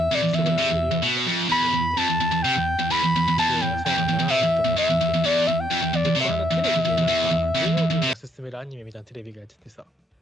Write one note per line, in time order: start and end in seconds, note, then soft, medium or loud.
0.00 0.16 E5 loud
0.11 0.22 F2 loud
0.11 0.36 D5 medium
0.22 0.33 E2 medium
0.34 0.45 E2 medium
0.34 1.04 E5 medium
0.46 0.58 E2 medium
0.58 0.69 C3 medium
0.69 0.88 E2 medium
0.91 1.04 E2 medium
1.03 1.26 B2 loud
1.27 1.49 F2 loud
1.49 1.73 E2 loud
1.49 1.99 B5 loud
1.74 1.93 E2 medium
1.97 2.08 F2 loud
1.97 2.44 A5 loud
2.10 2.19 E2 medium
2.20 2.30 E2 medium
2.32 2.44 E2 medium
2.43 2.55 C3 medium
2.43 2.93 G5 medium
2.55 2.74 E2 medium
2.79 2.89 E2 medium
2.91 3.01 E2 medium
2.91 3.37 B5 loud
3.04 3.14 E2 medium
3.16 3.26 E2 medium
3.28 3.37 E2 medium
3.38 3.60 E2 loud
3.38 3.63 A5 loud
3.62 3.80 E2 medium
3.62 3.84 G5 loud
3.85 3.96 F2 loud
3.85 4.32 G5 medium
3.98 4.08 E2 medium
4.09 4.18 E2 medium
4.20 4.30 E2 medium
4.29 4.40 C3 loud
4.29 4.77 E5 loud
4.43 4.61 E2 medium
4.65 4.75 E2 medium
4.77 4.87 E2 loud
4.77 5.27 E5 medium
4.90 5.00 E2 medium
5.01 5.12 E2 medium
5.14 5.23 E2 medium
5.24 5.46 E2 loud
5.24 5.49 D5 loud
5.47 5.65 E2 medium
5.47 5.62 E5 medium
5.61 5.98 G5 medium
5.71 5.81 F2 loud
5.82 5.92 E2 medium
5.93 6.04 E2 medium
5.93 6.17 D5 medium
6.05 6.16 E2 medium
6.15 6.26 C3 medium
6.21 8.13 E5 medium
6.28 6.46 E2 medium
6.51 6.62 E2 medium
6.64 6.74 E2 medium
6.75 6.84 E2 medium
6.85 6.96 E2 medium
6.98 7.07 E2 medium
7.08 7.30 E2 loud
7.31 7.50 E2 medium
7.55 7.65 F2 loud
7.66 7.76 E2 medium
7.77 7.89 E2 medium
7.90 8.02 E2 medium
8.02 8.13 C3 medium